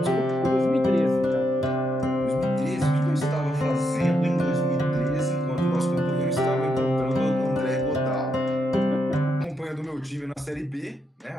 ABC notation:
X:1
M:4/4
L:1/8
Q:1/4=76
K:Ddor
V:1 name="Steel-string acoustic guitar" clef=bass
[C,G] C G, D C, C G, D, | [D,A] C F, D D, C F, D | [C,G] C G, D C, C G, D, |]